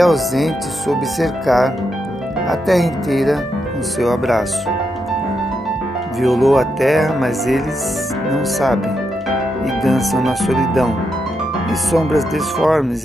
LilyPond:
<<
  \new Staff \with { instrumentName = "Grand piano" } { \time 2/4 \key c \major \tempo 4 = 104 <c'' e'' g''>16 e''8 g''8 g''16 a''16 g''16~ | g''16 e''8 f''8 g''8 e''16 | <a' c'' f''>16 e''8 f''8 d''16 e''16 d''16~ | d''16 c''8 d''8 e''16 d''16 e''16 |
<c'' f'' a''>16 f''8 a''8 a''16 b''16 a''16~ | a''16 f''8 g''8 a''8 e''16 | <b' d'' f''>16 e''8 f''8 d''16 e''16 d''16~ | d''16 c''8 d''8 e''16 d''16 e''16 |
<c'' e'' g''>16 e''8 g''8 g''16 a''16 g''16~ | g''16 a''8 c'''8 b''16 c'''16 d'''16 | <f'' aes'' c'''>16 aes''8 c'''8 c'''16 d'''16 <e'' g'' c'''>16 | }
  \new Staff \with { instrumentName = "Grand piano" } { \clef bass \time 2/4 \key c \major <c, c>8 <g bes c'>8 <g,, g,>8 <g bes c'>8 | <c, c>8 <g bes c'>8 <g,, g,>8 <g bes c'>8 | <f, f>8 <f a c'>8 <c, c>8 <f a c'>8 | <e, e>8 <g c' g'>8 <e, e>8 <g c' g'>8 |
<f, f>8 <a c' f'>8 <c, c>8 <a c' f'>8 | <f, f>8 <a c' f'>8 <c, c>8 <a c' f'>8 | <g,, g,>8 <g b d'>8 <d, d>8 <g b d'>8 | <c, c>8 <g c' e'>8 <g,, g,>8 <g c' e'>8 |
<c, c>8 <bes c' g'>8 <g,, g,>8 <bes c' g'>8 | <f, f>8 <a c' f'>8 <c, c>8 <a c' f'>8 | <f, f>8 <f c' f'>8 <c, c>8 <f c' f'>8 | }
>>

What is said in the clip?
ausente soube cercar a terra inteira com seu abraço. Violou a terra, mas eles não sabem, e dançam na solidão, e sombras desformes